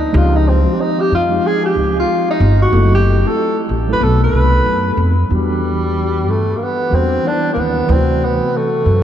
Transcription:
0.00 0.18 D#4 medium
0.13 0.64 C#2 loud
0.13 0.57 F3 medium
0.13 0.57 G#3 medium
0.13 0.57 C4 medium
0.13 0.58 D#4 medium
0.13 0.37 F4 medium
0.13 0.58 G4 medium
0.36 0.50 D#4 medium
0.49 0.82 C4 medium
0.63 1.18 F3 medium
0.63 1.18 G#3 medium
0.63 1.19 C4 medium
0.63 1.19 D#4 medium
0.63 0.71 F#4 medium
0.72 1.22 G4 medium
0.81 1.02 D#4 loud
1.00 1.12 G4 loud
1.11 1.36 F2 medium
1.11 1.48 F4 loud
1.29 2.37 F3 medium
1.29 2.38 G#3 medium
1.29 2.38 C4 medium
1.29 2.38 D#4 medium
1.29 2.38 G4 medium
1.46 1.64 G#4 loud
1.65 1.94 G4 medium
1.76 2.01 C#2 medium
1.99 2.27 F4 medium
2.30 2.59 D#4 loud
2.40 2.65 G1 loud
2.62 2.91 F#4 medium
2.71 3.22 F#1 loud
2.71 3.15 F#3 medium
2.71 3.15 A3 medium
2.71 3.16 C4 medium
2.71 3.16 E4 medium
2.71 3.16 A4 medium
2.95 3.29 G4 loud
3.24 3.77 F#3 medium
3.24 3.77 A3 medium
3.24 3.78 C4 medium
3.24 3.78 E4 medium
3.24 3.78 A4 medium
3.24 3.58 A4 loud
3.69 3.94 A1 medium
3.88 3.99 F#3 medium
3.88 3.99 A3 medium
3.88 4.02 C4 medium
3.88 4.02 E4 medium
3.88 4.01 A4 loud
3.93 4.05 B4 loud
4.00 4.26 B1 loud
4.00 5.14 F#3 medium
4.00 5.14 A3 medium
4.00 5.14 B3 medium
4.00 5.15 D#4 medium
4.00 5.15 A4 medium
4.00 4.22 A4 loud
4.24 5.15 B4 loud
4.33 4.58 C2 medium
4.66 4.91 F#2 medium
4.97 5.23 F2 loud
5.29 6.27 E2 loud
5.29 6.43 E3 medium
5.29 6.43 G3 medium
5.29 6.43 B3 medium
5.29 6.44 D4 medium
5.29 6.44 F#4 medium
5.35 6.32 G3 medium
6.27 6.52 G2 medium
6.27 6.58 A3 medium
6.56 6.65 A#3 medium
6.64 6.96 B3 medium
6.90 7.17 E2 medium
6.90 7.19 E3 medium
6.90 7.19 G3 medium
6.90 7.20 B3 medium
6.90 7.20 D4 medium
6.90 7.20 F#4 medium
6.94 7.29 C4 loud
7.23 7.81 E3 medium
7.23 7.81 G3 medium
7.23 7.81 B3 medium
7.23 7.82 D4 medium
7.23 7.52 D4 loud
7.23 7.33 D#4 medium
7.32 7.85 E4 medium
7.53 7.81 D#2 medium
7.53 7.61 A#3 medium
7.60 7.93 B3 medium
7.87 8.39 D2 loud
7.87 9.02 C3 medium
7.87 9.01 E3 medium
7.87 9.02 A3 medium
7.87 7.97 E4 medium
7.87 9.02 B4 medium
7.92 8.26 C4 medium
7.96 9.03 F#4 medium
8.25 8.58 B3 medium
8.56 9.03 A3 medium
8.86 9.03 F#2 medium

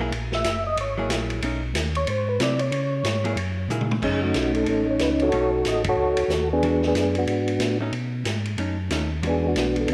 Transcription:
0.00 0.11 B1 medium
0.00 0.12 F#3 medium
0.00 0.12 A#3 medium
0.00 0.12 E4 medium
0.00 0.12 G#4 medium
0.11 0.44 A#1 medium
0.11 ride medium
0.32 0.64 E5 loud
0.32 snare medium
0.44 0.76 F#1 loud
0.44 snare medium
0.44 hi-hat pedal medium
0.44 ride medium
0.67 0.78 D#5 loud
0.76 1.09 G#1 medium
0.76 ride medium
0.81 1.10 C#5 medium
0.98 1.40 F#3 medium
0.98 1.41 A#3 medium
0.98 1.41 E4 medium
0.98 1.41 G#4 medium
1.09 1.41 A#1 medium
1.09 snare medium
1.09 hi-hat pedal medium
1.09 ride medium
1.30 ride medium
1.42 1.74 B1 medium
1.42 1.61 A3 medium
1.42 1.61 C#4 medium
1.42 1.61 D#4 medium
1.42 ride medium
1.74 2.06 D#2 loud
1.74 snare medium
1.74 hi-hat pedal medium
1.74 ride medium
1.95 2.08 C#5 loud
1.95 ride soft
2.07 2.39 G#2 medium
2.07 2.28 C5 medium
2.07 ride medium
2.29 2.40 B4 loud
2.40 2.71 C3 medium
2.40 2.58 F#3 medium
2.40 2.58 C4 medium
2.40 2.59 E4 medium
2.40 2.61 D5 loud
2.40 snare medium
2.40 hi-hat pedal medium
2.40 ride medium
2.59 3.33 C#5 loud
2.59 ride medium
2.71 3.03 C#3 medium
2.71 ride medium
3.04 3.36 G#2 loud
3.04 snare medium
3.04 hi-hat pedal medium
3.04 ride medium
3.24 3.36 F#3 medium
3.24 3.36 A#3 medium
3.24 3.36 E4 medium
3.24 3.36 G#4 medium
3.24 ride soft
3.36 3.68 F#2 medium
3.36 ride medium
3.68 4.01 A#2 medium
3.68 3.88 F#3 medium
3.68 3.88 A#3 medium
3.68 3.88 E4 medium
3.68 3.89 G#4 medium
3.68 hi-hat pedal medium
3.68 mid tom medium
3.81 mid tom medium
3.91 mid tom medium
4.02 4.34 F#2 medium
4.02 4.92 A3 medium
4.02 4.93 C#4 medium
4.02 4.64 C#4 medium
4.02 4.93 D#4 medium
4.02 4.22 D#4 medium
4.02 4.21 G#4 medium
4.02 kick medium
4.02 crash medium
4.23 4.84 A3 medium
4.23 4.68 D#4 medium
4.23 4.53 F#4 medium
4.34 4.66 B1 medium
4.34 snare medium
4.34 hi-hat pedal medium
4.34 ride medium
4.55 4.67 A4 medium
4.55 ride soft
4.66 4.99 A1 medium
4.66 5.30 C#4 medium
4.66 5.29 D#4 medium
4.66 4.87 A4 medium
4.66 ride medium
4.90 5.02 C#5 medium
4.99 5.31 C#2 medium
4.99 5.10 B4 medium
4.99 snare medium
4.99 hi-hat pedal medium
4.99 ride medium
5.20 5.83 F#4 medium
5.20 5.83 A4 medium
5.20 5.51 C#5 loud
5.20 ride soft
5.32 5.64 B1 medium
5.32 6.23 A3 medium
5.32 6.23 C#4 medium
5.32 6.24 D#4 medium
5.32 ride medium
5.65 5.97 A1 medium
5.65 5.85 D#5 medium
5.65 snare medium
5.65 hi-hat pedal medium
5.65 ride medium
5.84 kick medium
5.84 ride medium
5.89 6.48 F#4 medium
5.89 6.30 A4 medium
5.89 6.34 C#5 loud
5.97 6.16 C#2 medium
6.17 6.23 C#2 soft
6.17 ride medium
6.28 6.61 D#2 medium
6.28 6.50 A4 medium
6.28 snare medium
6.28 hi-hat pedal medium
6.53 6.86 B3 medium
6.53 6.86 D4 medium
6.53 6.85 G#4 medium
6.62 6.94 E2 medium
6.62 6.81 E3 medium
6.62 6.81 G#3 medium
6.62 6.81 D4 medium
6.62 6.81 F#4 medium
6.62 ride medium
6.82 snare soft
6.87 7.17 B3 medium
6.87 7.17 D4 medium
6.87 7.16 G#4 loud
6.94 7.26 F#2 medium
6.94 snare medium
6.94 hi-hat pedal medium
6.94 ride medium
7.15 7.78 B3 medium
7.15 7.78 D4 medium
7.15 7.78 F#4 medium
7.15 ride soft
7.27 7.59 G#2 medium
7.27 ride medium
7.48 ride soft
7.59 7.91 A2 medium
7.59 snare medium
7.59 hi-hat pedal medium
7.59 ride medium
7.80 7.92 A3 medium
7.80 7.92 C#4 medium
7.80 7.93 D#4 medium
7.92 8.24 B2 medium
7.92 ride medium
8.25 8.57 G#2 medium
8.25 snare medium
8.25 hi-hat pedal medium
8.25 ride medium
8.45 ride soft
8.58 8.90 F#2 medium
8.58 8.76 A3 medium
8.58 8.77 C#4 medium
8.58 8.77 D#4 medium
8.58 ride medium
8.90 9.22 D#2 medium
8.90 9.09 A3 medium
8.90 9.09 C#4 medium
8.90 9.09 D#4 medium
8.90 snare medium
8.90 hi-hat pedal soft
8.90 ride medium
9.22 9.54 E2 medium
9.22 9.94 E3 medium
9.22 9.94 G#3 medium
9.22 9.94 D4 medium
9.22 9.94 F#4 medium
9.22 ride medium
9.27 9.46 B3 medium
9.27 9.46 D4 medium
9.27 9.47 G#4 medium
9.47 9.94 B3 medium
9.47 9.90 D4 medium
9.47 9.76 F#4 medium
9.54 9.87 B1 medium
9.54 snare medium
9.54 hi-hat pedal medium
9.54 ride medium
9.76 ride soft
9.80 9.90 A4 medium
9.87 9.94 D2 medium
9.87 ride medium

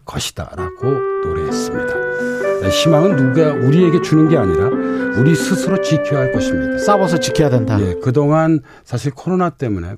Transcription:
0.58 0.68 F#4 medium
0.82 1.46 G4 medium
1.48 3.07 G1 medium
1.48 1.81 B3 medium
1.48 1.76 A4 medium
1.74 2.42 B4 medium
1.95 2.11 F#4 medium
2.18 2.35 B3 medium
2.40 2.57 G4 medium
2.40 2.53 D5 medium
2.63 2.80 D4 medium
2.63 3.13 D5 medium
2.86 3.03 G4 medium
3.10 4.69 A1 medium
3.10 3.43 C4 medium
3.10 3.34 B4 medium
3.35 3.77 A4 medium
3.56 3.72 G4 medium
3.79 3.95 A3 medium
3.79 4.07 F#4 medium
4.02 4.18 G4 medium
4.02 4.76 G4 medium
4.26 4.42 B3 medium
4.49 4.65 G4 medium
4.72 6.31 C2 medium
4.72 5.04 C4 medium
4.72 4.96 A4 medium
4.98 5.57 B4 medium
5.17 5.33 G4 medium
5.40 5.57 C4 medium
5.56 5.68 C5 medium
5.63 5.80 G4 medium
5.63 6.12 D5 medium
5.87 6.04 D4 medium
6.10 6.27 G4 medium
6.10 6.35 D5 medium
6.34 6.68 C4 medium
6.34 7.76 C5 medium
6.82 6.99 A4 medium
7.06 7.23 B3 medium
7.30 7.47 A4 medium
7.54 7.72 C4 medium
7.80 7.97 A4 medium

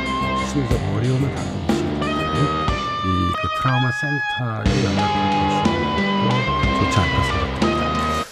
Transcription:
0.00 0.14 C2 loud
0.00 0.69 C3 medium
0.00 0.42 C5 medium
0.05 0.39 G3 medium
0.05 0.36 C4 medium
0.05 closed hi-hat medium
0.05 shaker soft
0.21 0.63 C2 medium
0.21 shaker medium
0.38 0.72 G3 medium
0.38 0.69 C4 medium
0.38 closed hi-hat medium
0.70 0.99 G1 medium
0.70 1.34 G2 medium
0.70 1.05 D3 medium
0.70 1.03 G3 loud
0.70 kick loud
0.70 closed hi-hat medium
0.70 shaker loud
1.04 1.36 D3 medium
1.04 1.36 G3 medium
1.04 closed hi-hat medium
1.20 1.48 F1 medium
1.20 shaker medium
1.36 1.99 G2 medium
1.36 1.69 D3 medium
1.36 1.67 G3 medium
1.36 closed hi-hat medium
1.68 2.18 D2 loud
1.68 2.01 D3 medium
1.68 2.02 G3 medium
1.68 snare loud
1.68 closed hi-hat medium
1.68 shaker medium
1.86 shaker soft
2.00 2.65 G2 medium
2.00 2.36 D3 medium
2.00 2.33 G3 medium
2.00 2.68 D#5 medium
2.00 closed hi-hat medium
2.00 shaker soft
2.18 2.60 D#2 medium
2.18 shaker medium
2.35 2.67 D3 medium
2.35 2.66 G3 medium
2.35 closed hi-hat medium
2.68 3.30 D5 loud
2.68 kick loud
2.68 crash loud
3.35 3.68 D#5 medium
3.68 4.38 G#5 loud
4.65 5.30 G2 medium
4.65 4.93 G2 medium
4.65 5.00 D3 loud
4.65 4.99 G3 loud
4.65 kick loud
4.65 crash loud
4.98 5.31 D3 medium
4.98 5.33 G3 medium
4.98 5.65 G#4 medium
4.98 ride medium
5.15 5.56 G2 medium
5.31 5.64 G2 medium
5.31 5.64 D3 medium
5.31 5.63 G3 medium
5.31 ride medium
5.64 5.92 D2 loud
5.64 5.95 G2 medium
5.64 5.97 D3 medium
5.64 5.99 G3 medium
5.64 6.27 B4 medium
5.64 snare loud
5.64 ride loud
5.96 6.61 G2 medium
5.96 6.61 D3 medium
5.96 6.25 G3 loud
5.96 6.64 G3 medium
5.96 ride medium
6.31 6.99 C5 loud
6.31 ride medium
6.47 6.60 C#2 medium
6.63 6.91 C2 loud
6.63 7.27 C3 medium
6.63 6.98 G3 loud
6.63 6.95 C4 loud
6.63 kick loud
6.63 ride loud
6.96 7.29 G3 medium
6.96 7.29 C4 medium
6.96 7.32 B4 loud
6.96 ride medium
7.12 7.54 C2 medium
7.28 7.62 C3 medium
7.28 7.61 G3 medium
7.28 7.59 C4 medium
7.28 7.39 D5 loud
7.28 ride medium
7.61 8.16 D#2 loud
7.61 7.93 C3 medium
7.61 7.95 G3 medium
7.61 7.95 C4 medium
7.61 8.24 D#5 loud
7.61 snare loud
7.61 ride loud
7.94 8.24 C3 medium
7.94 8.24 G3 medium
7.94 8.24 C4 medium
7.94 ride medium

